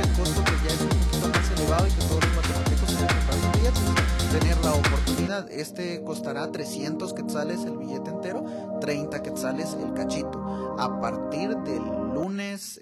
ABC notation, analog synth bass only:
X:1
M:4/4
L:1/16
Q:1/4=137
K:Eb
V:1 name="Analog synth bass" clef=bass
z2 E,, E,, z2 E,, E,, z2 E,, E,, z2 E,, E,, | z2 F,, F,, z2 F,, F,, z2 F,, F,, z2 F,, F,, | z2 F,, F,, z2 F,, F,, z2 F,, F,, z2 F,, F,, | z16 |
z16 | z16 | z16 |]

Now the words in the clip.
el costo pues ya es un poquito más elevado y que todos los guatemaltecos quieren comprar sus billetes. Claro. Tener la oportunidad. Este costará 300 quetzales el billete entero, 30 quetzales el cachito. A partir del lunes